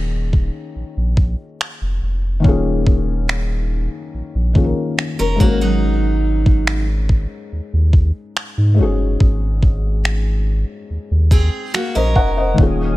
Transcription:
Already playing: D#1 D#3 A#3 C#4 F4 G#4
0.33 kick
0.76 A#1
0.97 A#1
1.17 kick
1.61 finger snap
1.82 F1
2.02 F1
2.40 D#3 A#3
2.44 D#1 C#4 F4, kick
2.49 G#4
2.87 kick
3.29 finger snap
4.14 A#1
4.35 A#1
4.53 D#3 A#3 C#4 F4, kick
4.58 G#4
4.64 A#4
4.99 finger snap
5.19 F1 C#4 A#4
5.36 G#2 G#3
5.40 G#1 A#3 C#4 F#4, kick
5.44 A#4
5.61 F#3 D#4
6.46 kick
6.67 finger snap
7.09 kick
7.52 D#2
7.73 D#2
7.93 kick
8.37 finger snap
8.57 G#2
8.74 G#2 G#3
8.78 F#1 C#4 F#4
8.83 G#4
9.20 G#1, kick
9.63 kick
10.05 finger snap
10.90 D#2
11.11 D#2
11.31 C4 G#4, kick
11.74 A#3 F#4, finger snap
11.95 A#1 C#4 A#4 C5 D#5
12.16 F1 D#5 F#5, kick
12.37 C5 D#5
12.54 D#3 A#3
12.58 D#1 C#4 F4 C#5 F5 G#5 D#6, kick
12.62 G#4

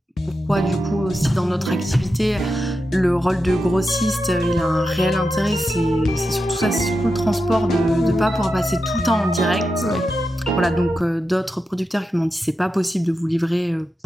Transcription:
0.17 D#2, kick, open hi-hat
0.55 D#3 G3 D4 F4
0.72 closed hi-hat
1.10 D#2, open hi-hat
1.27 G2, kick, open hi-hat
1.66 F3 B3 D#4
1.82 closed hi-hat
2.20 B1, open hi-hat
2.37 C2 D#3 A#3 D4, kick, open hi-hat
2.92 closed hi-hat
3.30 C2, open hi-hat
3.47 A#1 G#3 D4 G4, kick, open hi-hat
3.88 C#5
4.02 closed hi-hat
4.40 C5, open hi-hat
4.57 D#2, kick, open hi-hat
4.98 C5
5.12 closed hi-hat
5.51 A#4, open hi-hat
5.67 A#1 A4, kick, open hi-hat
6.05 G4, kick, ride
6.61 A#1 F3 A#3 C#4 G4
6.74 G1 E4
6.78 F4, kick, open hi-hat
7.33 closed hi-hat
7.51 snare
7.69 A#3 E4 G4, snare, open hi-hat
7.88 C2, kick, open hi-hat
8.27 E5
8.43 closed hi-hat
8.83 D#5
8.98 F2, kick, open hi-hat
9.37 F3 A#3 D#4 G#4 D#5
9.53 closed hi-hat
9.91 F2 C#5, open hi-hat
10.08 C2 C5, kick, open hi-hat
10.46 F3 A#3 D#4 G#4 A#4
10.64 F1, closed hi-hat

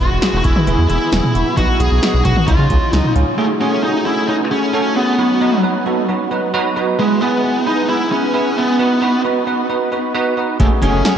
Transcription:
0.00 B3 E4 F#4 B4, kick
0.11 E1
0.22 B3 E4 G#4, snare, closed hi-hat
0.33 E1
0.38 F#4
0.44 E1 B3 E4 G#4, kick, closed hi-hat
0.56 mid tom
0.67 E1 B3 E4 G#4, closed hi-hat
0.78 E2
0.90 E1 B3 E4 G#4, closed hi-hat
1.12 E1 B3 E4 G#4, snare, closed hi-hat
1.24 mid tom
1.35 E1 B3 E4 F#4, closed hi-hat
1.57 B1 B3 D#4 F#4, kick, closed hi-hat
1.80 B1 B3 D#4 F#4 G#4, closed hi-hat
1.91 B1
2.03 B3 D#4 F#4, snare, closed hi-hat
2.14 B1
2.25 B1 B3 D#4 F#4, kick, closed hi-hat, mid tom
2.37 mid tom
2.48 C#2 C#4 D#4 F4, kick, closed hi-hat
2.59 C#3
2.70 C#2 C#4 D#4 F4, kick, closed hi-hat
2.93 C#2 C#4 D#4 F4, snare, closed hi-hat
3.04 mid tom
3.15 C#2 C#4 D#4 F4, closed hi-hat
3.38 A3 C#4 F#4 G#4
3.61 A3 C#4 F#4 G#4
3.83 A3 C#4 D#4 F#4 G#4
4.06 A3 C#4 E4 F#4 G#4
4.28 A3 C#4 D#4 F#4 B4
4.51 A3 C#4 F#4 G#4
4.73 A3 C#4 F#4 A4
4.96 A3 B3 C#4 F#4 G#4
5.18 F#3 B3 D#4 F#4 B4
5.41 F#3 B3 D#4 F#4 B4
5.63 F#3 B3 D#4 F#4 B4
5.86 F#3 B3 D#4 F#4 A4
6.09 F#3 B3 D#4 F#4 B4
6.31 F#3 B3 D#4 F#4 B4
6.54 F#3 B3 D#4 F#4 B4
6.76 F#3 B3 D#4 F#4 B4
6.99 G#3 B3 E4 G#4 B4
7.21 B3 E4 G#4 B4
7.44 B3 E4 G#4 B4
7.66 B3 D#4 E4 G#4 B4
7.89 B3 E4 G#4 B4
8.11 B3 C#4 E4 G#4 B4
8.34 B3 E4 G#4 B4
8.57 B3 E4 G#4 B4
8.79 B3 D#4 F#4 B4
9.02 B3 D#4 F#4 B4
9.24 B3 D#4 F#4 B4
9.47 B3 D#4 F#4 B4
9.69 B3 D#4 F#4 B4
9.92 B3 D#4 F#4 B4
10.14 B3 D#4 F#4 B4
10.37 B3 D#4 F#4 B4
10.60 F#1 A3 C#4 F#4 G#4, kick, closed hi-hat
10.82 F#1 A3 C#4 F#4 G#4, closed hi-hat
10.93 F#1
11.05 A3 C#4 F#4 G#4, snare, closed hi-hat

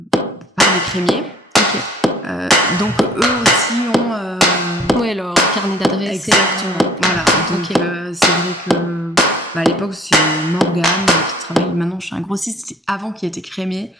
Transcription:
0.13 kick
0.61 kick, clap
1.09 kick
1.56 kick, clap
2.04 kick
2.51 kick, clap
2.99 kick
3.23 clap
3.47 kick, clap
3.94 kick
4.42 kick, clap
4.90 kick
5.37 kick, clap
5.85 kick
6.32 kick, clap
6.80 kick
7.04 clap
7.28 kick, clap
7.75 kick
8.23 kick, clap
8.71 kick
9.18 kick, clap
9.66 kick
10.13 kick, clap
10.61 kick
10.85 clap
11.09 kick, clap
11.56 kick

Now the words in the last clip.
par des crémiers Ok. Euh, donc eux aussi ont euh, Ouais, leur carnet d'adresse. leur, exactement euh, voilà donc euh, c'est vrai que bah, à l'époque c'est Morgane qui travaille maintenant chez un grossiste avant qui était crémier